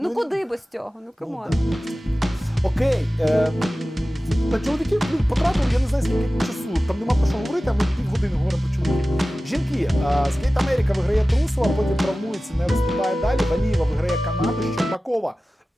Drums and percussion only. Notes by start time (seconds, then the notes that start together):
1.52 kick, ride
1.72 snare
1.87 ride
2.22 snare, ride, darbuka tek
2.57 kick, ride
2.92 ride
3.27 ride
3.46 ride
3.62 snare, ride, darbuka tek
3.81 ride
3.97 ride
4.15 ride
4.31 kick, ride
4.51 snare
4.66 snare, ride
4.85 ride
5.01 snare, ride, darbuka tek
5.20 kick
5.36 snare, ride
5.45 snare, ride
5.54 snare, ride
5.62 snare, ride
5.70 kick, open hi-hat
5.89 ride
6.05 ride
6.40 snare, ride, darbuka tek
6.76 ride
7.10 kick, ride
7.30 snare
7.45 ride
7.80 snare, ride, darbuka tek
8.15 kick, ride
8.50 ride
8.85 ride
9.04 ride
9.19 snare, ride, darbuka tek
9.38 ride
9.55 ride
9.74 ride
9.89 kick, ride
10.10 snare
10.25 snare, ride
10.43 ride
10.59 snare, ride, darbuka tek
10.78 kick
10.94 ride
11.14 snare
11.29 kick, open hi-hat
11.48 ride
11.64 ride
11.99 snare, ride, darbuka tek
12.34 ride
12.69 kick, ride
12.89 snare
13.04 ride
13.39 snare, ride, darbuka tek
13.74 kick, ride
14.09 ride
14.44 ride
14.62 ride
14.78 snare, ride, darbuka tek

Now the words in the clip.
Ну, куди без цього? Ну Ну, да, да, без цього нікуди. Окей. Е, на чоловіків, блін, потратили, я не знаю скільки часу. Там нема про що говорити, а ми півгодини говоримо про чоловіків. Жінки, е, Skate America виграє Трусова, потім травмується, не виступає далі. Валієва виграє Канаду, Щербакова